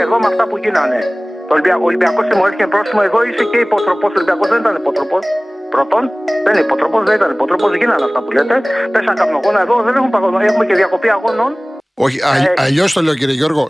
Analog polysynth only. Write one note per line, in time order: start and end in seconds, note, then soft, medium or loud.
0.00 2.29 A#3 medium
0.00 2.29 C#4 medium
0.00 2.29 F#4 medium
2.32 4.39 C#4 medium
2.32 4.39 D#4 medium
2.32 4.40 F4 medium
4.43 6.50 C#4 medium
4.43 6.50 D#4 medium
4.43 6.50 F#4 medium
6.53 8.34 B3 medium
6.53 8.35 D#4 medium
6.53 8.35 G#4 medium
8.38 10.71 A#3 medium
8.38 10.71 C#4 medium
8.38 10.71 F#4 medium
10.74 11.80 C#4 medium
10.74 11.80 D#4 medium
10.74 11.80 F4 medium